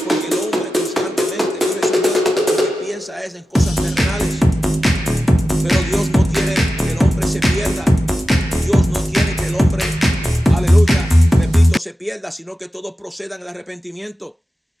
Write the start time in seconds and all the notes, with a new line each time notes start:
0.10 kick, snare, closed hi-hat, shaker
0.21 closed hi-hat, shaker
0.31 snare, open hi-hat, shaker
0.42 closed hi-hat, shaker
0.53 kick, snare, closed hi-hat, shaker
0.64 closed hi-hat
0.75 snare, open hi-hat, shaker
0.85 closed hi-hat, shaker
0.96 kick, snare, closed hi-hat, shaker
1.07 closed hi-hat
1.18 snare, open hi-hat, shaker
1.29 closed hi-hat, shaker
1.39 kick, snare, closed hi-hat, shaker
1.50 closed hi-hat
1.61 snare, open hi-hat, shaker
1.72 closed hi-hat, shaker
1.83 kick, snare, closed hi-hat, shaker
1.93 snare, closed hi-hat, shaker
2.04 snare, open hi-hat, shaker
2.15 snare, closed hi-hat, shaker
2.26 kick, snare, closed hi-hat, shaker
2.37 snare, closed hi-hat, shaker
2.47 snare, open hi-hat, shaker
2.58 snare, shaker
3.55 kick, closed hi-hat, crash, shaker
3.66 closed hi-hat, shaker
3.77 G#1, open hi-hat, shaker
3.88 closed hi-hat, shaker
3.98 kick, clap, closed hi-hat, shaker
4.09 closed hi-hat
4.20 G#1, open hi-hat, shaker
4.31 closed hi-hat, shaker
4.42 kick, closed hi-hat, shaker
4.52 closed hi-hat
4.63 G#1, open hi-hat, shaker
4.74 closed hi-hat, shaker
4.85 kick, clap, closed hi-hat, shaker
4.95 closed hi-hat
5.06 D#1, open hi-hat, shaker
5.17 closed hi-hat, shaker
5.28 kick, closed hi-hat, shaker
5.39 closed hi-hat, shaker
5.49 G#1, open hi-hat, shaker
5.60 closed hi-hat, shaker
5.71 kick, clap, closed hi-hat, shaker
5.82 closed hi-hat
5.93 G#1, open hi-hat, shaker
6.03 closed hi-hat, shaker
6.14 kick, closed hi-hat, shaker
6.25 closed hi-hat
6.36 G#1, clap, open hi-hat, shaker
6.47 closed hi-hat, shaker
6.57 kick, clap, closed hi-hat, shaker
6.68 closed hi-hat
6.79 D#1, open hi-hat, shaker
6.90 closed hi-hat, shaker
7.00 kick, closed hi-hat, shaker
7.11 closed hi-hat, shaker
7.22 G#1, open hi-hat, shaker
7.33 closed hi-hat, shaker
7.44 kick, clap, closed hi-hat, shaker
7.54 closed hi-hat
7.65 G#1, open hi-hat, shaker
7.76 closed hi-hat, shaker
7.87 kick, closed hi-hat, shaker
7.97 closed hi-hat
8.08 G#1, open hi-hat, shaker
8.19 closed hi-hat, shaker
8.30 kick, clap, closed hi-hat, shaker
8.41 closed hi-hat
8.51 D#1, open hi-hat, shaker
8.62 closed hi-hat, shaker
8.73 kick, closed hi-hat, shaker
8.84 closed hi-hat, shaker
8.95 G#1, open hi-hat, shaker
9.05 closed hi-hat, shaker
9.16 kick, clap, closed hi-hat, shaker
9.27 closed hi-hat
9.38 G#1, open hi-hat, shaker
9.49 closed hi-hat, shaker
9.60 kick, closed hi-hat, shaker
9.70 closed hi-hat
9.81 G#1, clap, open hi-hat, shaker
9.92 closed hi-hat, shaker
10.03 kick, clap, closed hi-hat, shaker
10.13 closed hi-hat
10.24 D#1, open hi-hat, shaker
10.35 closed hi-hat, shaker
10.46 kick, closed hi-hat, ride, shaker
10.57 closed hi-hat, shaker
10.67 E2, open hi-hat, shaker
10.78 closed hi-hat, shaker
10.89 kick, clap, closed hi-hat, ride, shaker
11.00 closed hi-hat
11.11 E2, open hi-hat, shaker
11.21 closed hi-hat, shaker
11.32 kick, closed hi-hat, ride, shaker
11.43 closed hi-hat
11.54 E2, open hi-hat, shaker
11.65 closed hi-hat, shaker